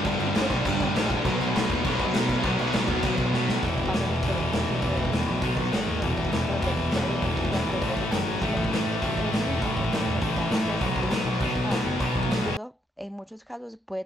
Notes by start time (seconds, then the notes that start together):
Already playing: B3
0.05 G1 G2 D3 G3, kick, crash
0.20 G1, crash
0.35 G1 G2 D3 G3, snare, crash
0.50 B1, kick, crash
0.65 G1 G2 D3 G3, kick, crash
0.80 G1, kick, crash
0.95 A#1 G2 D3 G3, snare, crash
1.10 kick, crash
1.24 B1 B2 F#3 B3, kick, crash
1.40 B1, crash
1.55 B1 B2 F#3 B3, snare, crash
1.70 D#2, kick, crash
1.84 B1 B2 F#3 B3, kick, crash
1.89 B3
2.00 B1, kick, crash
2.14 B2 F#3 B3, snare, crash
2.29 kick, crash
2.44 B1 B2 F#3 B3, kick, crash
2.59 B1, crash
2.73 B1 B2 F#3 B3, snare, crash
2.87 D#2, kick, crash
3.03 B1 B2 F#3 B3, kick, crash
3.17 B1, kick, crash
3.34 B2 F#3 B3, snare
3.49 snare
3.63 E1 E2 B2 E3, kick, open hi-hat
3.78 E1, kick
3.86 kick
3.93 E1 E2 B2 E3, snare, open hi-hat
4.08 E1
4.22 E1 E2 B2 E3, kick, open hi-hat
4.37 E1, kick
4.52 E1 E2 B2 E3, snare, open hi-hat
4.69 B1
4.81 E1 E2 B2 E3, kick, open hi-hat
4.97 E1, kick
5.05 kick
5.12 E1 E2 B2 E3, snare, open hi-hat
5.27 A#1
5.42 B1 B2 F#3 B3, kick, open hi-hat
5.57 B1, kick
5.72 G#1 G#2 D#3 G#3, snare, open hi-hat
5.88 D#2
6.01 E1 E2 B2 E3, kick, open hi-hat
6.16 E1, kick
6.25 kick
6.32 E1 E2 B2 E3, snare, open hi-hat
6.47 E1
6.62 E1 E2 B2 E3, kick, open hi-hat
6.77 E1, kick
6.91 E1 E2 B2 E3, snare, open hi-hat
7.08 B1
7.22 E1 E2 B2 E3, kick, open hi-hat
7.37 E1, kick
7.45 kick
7.51 E1 E2 B2 E3, snare, open hi-hat
7.67 G#1
7.82 A1 A2 E3 A3, kick, open hi-hat
7.96 A1, kick
8.10 F#1 F#2 C#3 F#3, snare, open hi-hat
8.25 G#1
8.42 A1 A2 E3 A3, kick, open hi-hat
8.57 A1, kick
8.65 kick
8.71 A1 A2 E3 A3, snare, open hi-hat
8.86 A1
9.02 A1 A2 E3 A3, kick, open hi-hat
9.17 A1, kick
9.31 A1 A2 E3 A3, snare, open hi-hat
9.46 E1
9.61 A1 A2 E3 A3, kick, open hi-hat
9.77 A1, kick
9.84 kick
9.91 A1 A2 E3 A3, snare, open hi-hat
10.06 E1
10.22 A1 A2 E3 A3, kick, open hi-hat
10.36 A1, kick
10.51 A2 E3 A3, snare, open hi-hat
10.65 A1
10.81 B1 B2 F#3 B3, kick, open hi-hat
10.95 B1, kick
11.03 kick
11.11 B1 B2 F#3 B3, snare, open hi-hat
11.26 B1
11.40 B1 B2 F#3 B3, kick, open hi-hat
11.55 B1, kick
11.70 B1 B2 F#3 B3, snare, open hi-hat
11.84 F#1
12.00 B1 B2 F#3 B3, kick, open hi-hat
12.15 B1, kick
12.23 kick
12.31 B1 B2 F#3 B3, snare, open hi-hat
12.45 F#1